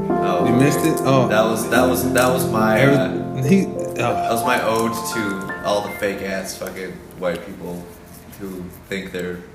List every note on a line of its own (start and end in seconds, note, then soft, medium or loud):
0.00 0.17 E3 soft
0.00 1.09 G3 soft
0.00 1.78 A4 medium
0.10 0.41 F4 medium
0.40 1.49 E3 soft
0.40 1.70 C4 soft
0.40 1.70 E4 soft
0.40 1.74 G4 medium
1.09 1.75 G3 soft
1.73 5.06 F2 soft
1.73 3.12 F4 soft
2.01 5.32 C3 soft
2.28 5.59 F3 soft
2.56 5.87 A3 soft
2.85 6.16 C4 soft
3.14 6.45 F4 soft
3.44 6.75 A4 soft
3.76 7.06 C5 soft
4.08 7.39 F5 soft
4.43 7.74 A5 soft
4.78 8.08 C6 soft
5.12 8.26 F6 soft
5.49 8.26 A6 soft
5.87 8.26 C7 soft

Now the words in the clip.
Oh, You okay. missed it. Oh, That was that was that was my uh, he. Oh. that was my ode to all the fake ass fucking white people who think they're